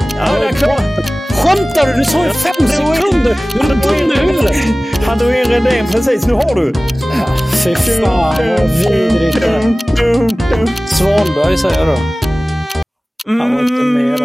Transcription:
Already playing: A#3 C4 D#4 G#4 G5
0.01 G#1 D#4, kick, snare, closed hi-hat
0.26 D#4 C5, snare, closed hi-hat
0.51 G1 A#3 C4 D#4 G4 C#5, kick, closed hi-hat
0.78 G#1 D#4 D#5, kick, closed hi-hat
1.04 C4 C#5, snare, closed hi-hat
1.29 G#1 A#3 C4 D#4 G4 D#5, kick, closed hi-hat
1.56 G#4 F5, closed hi-hat
1.82 G#1 D#4, closed hi-hat
2.07 A#3 C4 D#4 G4 A#4, snare, closed hi-hat
2.34 C4 C5, closed hi-hat
2.60 G#1 D#4 G4, kick, closed hi-hat
2.86 C4, closed hi-hat
3.12 C#2 F4, kick, closed hi-hat
3.38 G#1 G4 G#4, closed hi-hat
3.62 C#2 G#3 C4 D#4 F4, kick, closed hi-hat
3.89 F4 C5, snare, closed hi-hat
4.15 C2 G#3 C4 C#4 D#4 F4, kick, closed hi-hat
4.41 C#2 F4 A#4, kick, closed hi-hat
4.67 C#4, closed hi-hat
4.93 C#2 G#3 C4 D#4 F4 G#4, kick, closed hi-hat
5.18 G#4, closed hi-hat
5.44 C#2 F4, closed hi-hat
5.70 G#3 C4 D#4 F4, snare, closed hi-hat
5.96 C#4, closed hi-hat
6.22 C#2 F4, kick, closed hi-hat
6.48 C#4, closed hi-hat
6.74 C2 A#3 C4 D#4 G4 A#4, kick, closed hi-hat
7.01 D#2 G#4 C5, closed hi-hat
7.27 C2 D#4, kick, closed hi-hat
7.53 A#3 C4 D#4 G4 D#5, snare, closed hi-hat
7.79 G1 C4 D#5, kick, closed hi-hat
8.05 C2 D#4 F5, kick, closed hi-hat
8.31 C4 G5, snare, closed hi-hat
8.57 C2 A#3 C4 D#4 G4 D#5, kick, closed hi-hat
8.84 G#4, closed hi-hat
9.10 C2 D#4, closed hi-hat
9.34 A#3 C4 D#4 G4, snare, closed hi-hat
9.62 C4, closed hi-hat
9.87 A#1 D#4, kick, snare, closed hi-hat
10.13 C4, closed hi-hat
10.38 D#2 A#3 C#4 F4 G4, kick, closed hi-hat
10.66 A#1 G4, closed hi-hat
10.92 D#2 D#4, kick, closed hi-hat
11.18 D#4 C5, snare, closed hi-hat
11.44 C#2 C#4, kick, closed hi-hat
11.70 D#2 D#4 A#4, kick, closed hi-hat
11.96 C4, snare, closed hi-hat
12.22 D#2 A#3 C#4 F4 G4, kick, closed hi-hat
12.48 G4, closed hi-hat
12.75 D#2 D#4, closed hi-hat

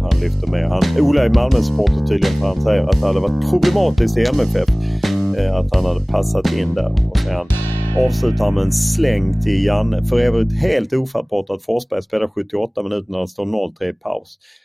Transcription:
0.11 G1, kick, open hi-hat
0.47 A1
0.81 E2, snare, open hi-hat
1.17 C#2
1.34 kick
1.51 D2, kick, open hi-hat
1.87 D2, kick
2.22 D2, snare, open hi-hat
2.56 D2
2.92 D2, kick, open hi-hat
3.27 D2
3.62 D2, snare, open hi-hat
3.98 A1, kick
4.33 A1, open hi-hat
4.68 A1, kick
5.03 G2, snare, open hi-hat
5.38 G1
5.74 G1, kick, open hi-hat
6.09 A1
6.44 E2, snare, open hi-hat
6.79 A1
6.97 kick
7.15 A1, kick, snare
7.50 A1, kick, crash

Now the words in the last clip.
Han lyfter med. Han, Ola är Malmö-supporter tydligen för han säger att det hade varit problematiskt i MFF eh, att han hade passat in där. Och så han, avslutar han med en släng till Janne. För övrigt helt ofattbart att Forsberg spelar 78 minuter när han står 0-3 i paus.